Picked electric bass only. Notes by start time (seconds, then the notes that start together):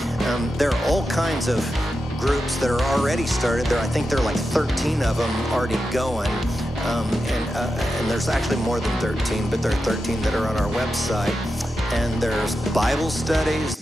0.01 D#1
0.18 B1
0.35 D#1
0.72 A#1
0.89 D#1
1.05 D#1
1.23 F#1
1.40 D#1
1.57 D#1
1.76 G#1
1.93 D#1
2.10 D#1
2.28 F1
2.61 D#1
2.79 D#1
2.96 D#1
3.14 D#1
3.31 B1
3.48 D#1
3.66 D#1
3.82 D#1
4.00 D#1
4.18 F#1
4.35 D#1
4.51 D#1
4.69 F1
4.86 D#1
5.04 D#1
5.21 D#1
5.56 D#1
5.73 B1
5.90 D#1
6.26 A#1
6.43 D#1
6.59 D#1
6.76 F#1
6.94 D#1
7.11 D#1
7.29 G#1
7.45 D#1
7.63 D#1
7.82 F1
8.16 D#1
8.33 D#1
8.50 D#1
8.67 D#1
8.85 B1
9.02 D#1
9.20 D#1
9.38 D#1
9.54 D#1
9.72 F#1
9.89 D#1
10.07 D#1
10.24 F1
10.42 D#1
10.58 D#1
10.76 D#1
11.10 D#1
11.28 B1
11.45 D#1
11.79 A#1
11.96 D#1
12.14 D#1
12.31 F#1
12.49 D#1
12.66 D#1
12.83 G#1
13.01 D#1
13.18 D#1
13.35 F1
13.70 D#1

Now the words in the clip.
um, there are all kinds of groups that are already started. There, I think there are like 13 of them already going, um, and uh, and there's actually more than 13, but there are 13 that are on our website. And there's Bible studies.